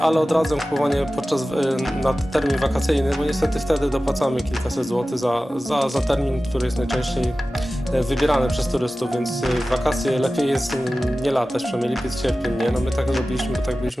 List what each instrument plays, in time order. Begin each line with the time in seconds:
Already playing: analog synth pad A#2 F3 A#3 C#4, acid bass A#3, synth texture C#4 A#4, felt piano F5
0.13 acid bass C#3, closed hi-hat
0.29 acid bass F3, closed hi-hat
0.45 kick, closed hi-hat, percussion blips
0.59 felt piano F#5, clap, closed hi-hat
0.76 acid bass A#3, closed hi-hat, percussion blips
0.90 acid bass F#3, analog synth pad F#3, felt piano F5, kick, closed hi-hat, percussion blips
1.08 acid bass A3, closed hi-hat
1.13 closed hi-hat
1.18 felt piano D#5, closed hi-hat
1.24 closed hi-hat
1.39 closed hi-hat
1.55 acid bass C#4
1.63 closed hi-hat
1.71 acid bass F#3, closed hi-hat
1.79 closed hi-hat
1.85 analog synth bass F#1, acid bass A3, felt piano F#5, clap
2.02 closed hi-hat
2.18 kick, closed hi-hat
2.34 acid bass C#4, closed hi-hat, percussion blips
2.38 percussion blips
2.42 percussion blips
2.46 acid bass F#3, kick, closed hi-hat, percussion blips
2.50 percussion blips
2.54 percussion blips
2.58 percussion blips
2.62 analog synth bass C#2, acid bass A3, closed hi-hat, percussion blips
2.82 closed hi-hat
2.87 analog synth pad F#4
2.97 closed hi-hat
3.11 analog synth bass F#1, acid bass C#4, felt piano F#5, clap, closed hi-hat
3.29 acid bass F#3, closed hi-hat, percussion blips
3.43 acid bass A3, felt piano F5, kick, percussion blips
3.53 closed hi-hat
3.61 closed hi-hat
3.76 closed hi-hat
3.92 acid bass C#4, closed hi-hat
4.06 acid bass F#3, felt piano D#5, closed hi-hat
4.24 acid bass A3, closed hi-hat
4.39 analog synth bass C#2, kick, closed hi-hat
4.55 clap, closed hi-hat
4.71 acid bass C#4
4.87 acid bass F#3
5.03 acid bass C#4
5.50 acid bass C#4
5.66 acid bass A3
5.81 acid bass A3, closed hi-hat
5.89 closed hi-hat
5.92 closed hi-hat
5.94 felt piano D#5, closed hi-hat
5.96 analog synth bass A#1, analog synth pad A#2, acid bass A#3, synth texture C#4 C#5, kick, closed hi-hat
5.98 closed hi-hat
6.01 closed hi-hat
6.03 closed hi-hat
6.13 acid bass C#3, closed hi-hat
6.29 acid bass F3
6.34 analog synth pad A#3
6.45 closed hi-hat
6.60 analog synth pad F4, closed hi-hat
6.76 acid bass A#3, closed hi-hat
6.90 analog synth bass F1, acid bass C#3, felt piano F5, clap
7.08 acid bass F3, closed hi-hat
7.23 kick, closed hi-hat
7.39 percussion blips
7.54 analog synth bass F1, acid bass A#3, felt piano D#5, kick, percussion blips
7.71 acid bass C#3, open hi-hat
7.85 acid bass F3, felt piano C#5, closed hi-hat
8.02 closed hi-hat
8.18 clap
8.34 acid bass A#3, closed hi-hat, percussion blips
8.41 felt piano F5
8.48 acid bass C#3, felt piano D#5, kick, closed hi-hat
8.66 acid bass F3, closed hi-hat
8.70 closed hi-hat
8.74 closed hi-hat
8.77 closed hi-hat
8.97 closed hi-hat
9.05 felt piano F#5
9.12 acid bass A#3, felt piano F5, closed hi-hat
9.29 acid bass C#3, closed hi-hat
9.45 analog synth bass F1, acid bass F3, clap
9.50 clap
9.55 clap
9.60 clap, closed hi-hat
9.66 clap
9.71 felt piano D#5, clap
9.76 closed hi-hat
9.92 acid bass A#3, open hi-hat, percussion blips
10.06 acid bass C#3, felt piano D#5, percussion blips
10.23 acid bass F3, open hi-hat
10.38 felt piano F5, closed hi-hat
10.55 kick, closed hi-hat, percussion blips
10.71 acid bass A#3, clap
10.87 acid bass C#3, closed hi-hat, percussion blips
10.92 percussion blips
10.97 felt piano D#5, percussion blips
11.02 analog synth pad A3, acid bass A3, kick, closed hi-hat, percussion blips
11.08 percussion blips
11.13 percussion blips
11.18 closed hi-hat
11.50 acid bass C#4, closed hi-hat
11.64 acid bass F#3, felt piano F5, closed hi-hat
11.81 acid bass A3, analog synth pad F#4, closed hi-hat
11.97 analog synth bass F#1, clap
12.13 closed hi-hat
12.27 acid bass C#4, felt piano D#5, kick, closed hi-hat
12.44 acid bass F#3, percussion blips
12.60 acid bass A3, percussion blips
12.63 percussion blips
12.66 percussion blips
12.68 kick, percussion blips
12.71 percussion blips
12.73 analog synth bass C#2, open hi-hat, percussion blips
12.91 felt piano C#5, closed hi-hat
13.08 acid bass C#4, closed hi-hat
13.16 clap
13.23 analog synth bass F#1, acid bass F#3
13.39 acid bass A3, closed hi-hat, percussion blips
13.54 felt piano D#5, kick, closed hi-hat, percussion blips
13.71 closed hi-hat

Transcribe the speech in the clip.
ale odradzam kupowanie podczas, e, na termin wakacyjny, bo niestety wtedy dopłacamy kilkaset złotych za, za, za termin, który jest najczęściej wybierany przez turystów, więc wakacje lepiej jest nie latać, przynajmniej lipiec, sierpień, nie? No my tak zrobiliśmy, bo tak byliśmy